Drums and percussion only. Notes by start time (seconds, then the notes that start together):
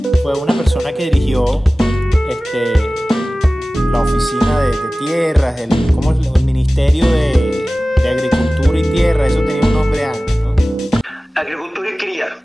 0.04 closed hi-hat
0.14 kick, closed hi-hat
0.34 closed hi-hat
0.49 snare
0.66 kick
0.79 closed hi-hat
1.00 closed hi-hat
1.13 kick, closed hi-hat
1.34 closed hi-hat
1.46 closed hi-hat
1.66 kick, closed hi-hat
1.79 snare, closed hi-hat
2.11 kick, closed hi-hat
2.31 closed hi-hat
2.45 closed hi-hat
2.65 closed hi-hat
2.75 kick, closed hi-hat
2.96 closed hi-hat
3.09 snare, closed hi-hat
3.41 kick, closed hi-hat
3.61 closed hi-hat
3.74 closed hi-hat
3.95 closed hi-hat
4.07 closed hi-hat
4.28 closed hi-hat
4.40 snare, closed hi-hat
4.72 closed hi-hat
4.92 closed hi-hat
5.06 closed hi-hat
5.36 kick, closed hi-hat
5.57 closed hi-hat
5.70 snare, closed hi-hat
5.89 kick, closed hi-hat
6.02 closed hi-hat
6.23 closed hi-hat
6.35 kick, closed hi-hat
6.68 closed hi-hat
6.88 kick, closed hi-hat
7.01 snare, closed hi-hat
7.21 closed hi-hat
7.33 kick, closed hi-hat
7.52 closed hi-hat
7.67 closed hi-hat
7.97 kick, closed hi-hat
8.18 closed hi-hat
8.31 snare, closed hi-hat
8.51 closed hi-hat
8.62 kick, closed hi-hat
8.83 closed hi-hat
8.96 closed hi-hat
9.29 closed hi-hat
9.50 closed hi-hat
9.62 snare, closed hi-hat
9.82 closed hi-hat
9.94 closed hi-hat
10.13 closed hi-hat
10.28 closed hi-hat
10.58 kick, closed hi-hat
10.79 closed hi-hat
10.92 snare, closed hi-hat